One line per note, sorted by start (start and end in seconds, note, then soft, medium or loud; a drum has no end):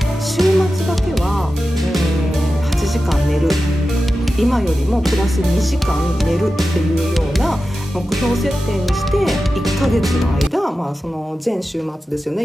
0.00 0.35 A2 medium
0.00 0.39 F#3 medium
0.00 2.33 D4 medium
0.00 1.18 E4 medium
0.00 kick medium
0.00 open hi-hat soft
0.39 1.08 F#2 medium
0.39 1.18 F#3 medium
0.39 snare loud
0.39 open hi-hat medium
0.78 1.18 A3 medium
0.78 open hi-hat soft
0.98 kick medium
1.17 1.86 D2 medium
1.17 1.94 D3 medium
1.17 kick loud
1.17 open hi-hat medium
1.56 3.50 A#3 medium
1.56 open hi-hat soft
1.75 snare soft
1.94 2.29 D2 medium
1.94 3.49 D3 medium
1.94 snare loud
1.94 open hi-hat medium
2.33 2.68 D2 medium
2.33 3.11 D4 medium
2.33 open hi-hat soft
2.72 3.06 D2 medium
2.72 4.27 F4 medium
2.72 kick loud
2.72 open hi-hat medium
3.11 3.45 D2 medium
3.11 4.30 D4 medium
3.11 kick medium
3.11 open hi-hat soft
3.50 3.84 D2 medium
3.50 4.27 D3 medium
3.50 snare loud
3.50 open hi-hat medium
3.88 4.23 B1 medium
3.88 4.27 A#3 medium
3.88 open hi-hat soft
4.08 kick medium
4.27 4.61 C2 medium
4.27 6.20 C3 medium
4.27 kick loud
4.27 open hi-hat medium
4.66 5.00 C2 medium
4.66 5.02 E3 medium
4.66 open hi-hat soft
5.04 5.38 C2 medium
5.04 6.57 E3 medium
5.04 snare loud
5.04 open hi-hat medium
5.42 5.76 C2 medium
5.42 6.19 D4 medium
5.42 open hi-hat soft
5.81 6.15 C2 medium
5.81 8.89 G4 medium
5.81 kick loud
5.81 open hi-hat medium
6.20 6.54 G2 medium
6.20 7.35 D4 medium
6.20 kick medium
6.20 open hi-hat soft
6.58 7.26 E2 medium
6.58 7.35 E3 medium
6.58 snare medium
6.58 open hi-hat medium
6.97 8.12 G3 medium
6.97 open hi-hat soft
7.16 kick medium
7.35 8.02 G1 medium
7.35 9.27 G2 medium
7.35 kick loud
7.35 open hi-hat medium
7.74 9.65 D3 medium
7.74 open hi-hat soft
8.12 8.45 G1 medium
8.12 9.65 G3 medium
8.12 snare loud
8.12 open hi-hat medium
8.50 8.84 G1 medium
8.50 9.26 D4 medium
8.50 open hi-hat soft
8.88 9.22 G1 medium
8.88 10.42 G4 medium
8.88 kick loud
8.88 high tom medium
9.07 kick medium
9.27 9.61 G1 medium
9.27 10.42 D4 medium
9.27 snare medium
9.46 kick medium
9.65 9.99 G1 medium
9.65 10.41 G3 medium
9.65 snare medium
9.84 mid tom medium
10.03 10.37 E1 medium
10.03 10.42 B3 medium
10.03 snare medium
10.22 floor tom medium
10.41 10.47 F1 medium
10.41 10.47 F3 medium
10.41 10.47 A3 medium
10.41 10.47 C4 medium
10.41 10.47 G4 medium
10.41 kick loud
10.41 crash loud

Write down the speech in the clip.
週末だけは、えー、8時間寝る 今よりもプラス2時間寝るっていうような 目標設定にして1ヶ月の間、まあ、その全週末ですよね。